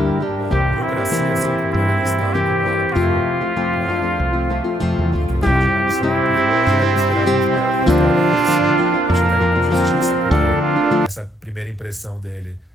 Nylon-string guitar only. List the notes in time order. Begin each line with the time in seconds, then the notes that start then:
Already playing: G2 D3 G3 A#3 D4 G4
0.20 G3 A#3 D4 G4
0.50 C3 E3 A#3 C4 G4
0.97 A#3 C4 G4
1.11 C3 E3 A#3 C4 G4
1.43 E3 A#3 C4 G4
1.88 A#3 C4 G4
2.05 E3 A#3 C4 G4
2.19 A#3 C4 G4
2.34 C3 E3 A#3 C4 G4
2.66 E3 A#3 C4 G4
2.95 F2 C3 F3 A3 C4 F4
3.41 F3 A3 C4 F4
3.56 F2 C3 F3 A3 C4 F4
3.87 F3 A3 C4 F4
4.02 F3 A3 C4 F4
4.33 F3 A3 C4 F4
4.49 F3 A3 C4 F4
4.64 F3 A3 C4 F4
4.80 F2 C3 F3 A3 C4 F4
5.12 F3 A3 C4 F4
5.42 C3 G3 C4 E4 G4
5.88 C4 E4 G4
6.03 C3 G3 C4 E4 G4
6.35 G3 C4 E4 G4
6.51 C4 E4 G4
6.81 C4 E4 G4
6.96 G3 C4 E4 G4
7.11 C4 E4 G4
7.26 C3 G3 C4 E4 G4
7.57 G3 C4 E4 G4
7.86 D3 F3 A#3 C4 F4
8.34 A#3 C4
8.47 D3 F3 A#3 C4 F4
8.77 F3 A#3 C4 F4
8.94 A#3 C4 F4
9.26 A#3 C4 F4
9.41 F3 A#3 C4 F4
9.55 A#3 C4 F4
9.70 D3 F3 A#3 C4 F4
10.01 F3 A#3 C4 F4
10.31 D3 F3 A3 D4 F4
10.76 A3 D4 F4
10.91 D3 F3 A3 D4 F4